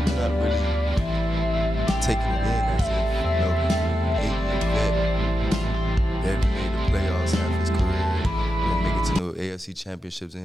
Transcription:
Already playing: D2 F3 G3 D4 F4 G4 B4 D5 F5 B5
0.06 B3 D5, snare, ride, tambourine
0.51 D4 F4 B4 D5
0.56 G3
0.95 A1 A2 E3 G3 E5 A5 C6, kick, ride
0.99 C4 E4 E5
1.04 C5
1.42 C4
1.87 A1 G4 G5, snare, ride, tambourine
2.33 C4 D5
2.63 G5
2.78 G3 A3 C4 E5, kick, ride
2.82 E4 C5
2.91 A5
3.24 E2 C4 E5
3.70 A3 G5, snare, ride, tambourine
4.14 G1 C4 E4 C5 D5
4.18 G3 C4
4.59 A1 A2 E3, ride
4.63 G3 C4 E4 D5
4.68 C5
5.06 C4
5.51 A1 F4, snare, ride, tambourine
5.74 G4
5.97 C4, kick
6.41 G3 A3 C4, kick, ride
6.45 E4 C5
6.88 E2 C4, kick
7.33 A3, snare, ride, tambourine
7.77 C4 E4 C5 A5, kick
7.82 G3 C4
8.22 A1 A2 D3 E3 G#4 B5 D6, kick, ride
8.26 G#3 D4 E4
8.31 B4
8.71 D4
9.15 A1, ride

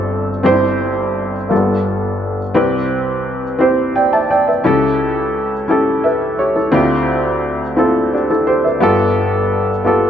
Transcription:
Already playing: G1 G2 C4 F4 G4 A4
0.43 G1 G2 C4 D4 G4 C5
0.51 E4
1.49 G1 G2 A#3 F4 G4 A4
1.55 B3
2.54 C2 C3 C4 E4 G4 B4
3.59 C4 E4 G4 C5
3.96 D5 G5
4.13 E5 A5
4.31 D5 G5
4.48 B4 E5
4.64 C#2 C#3 C#4 E4 G4 A4
5.68 C#4 E4 G4 A4
6.04 B4 E5
6.39 G4 C#5
6.56 E4 A4
6.72 D2 D3 C4 E4 F4 G4
7.76 C4 E4 F4 A4
8.13 D4 G4
8.30 E4 A4
8.47 G4 C5
8.64 B4 E5
8.80 G1 G2 B3 F4 G4 A4
9.84 B3 F4 G4 A4

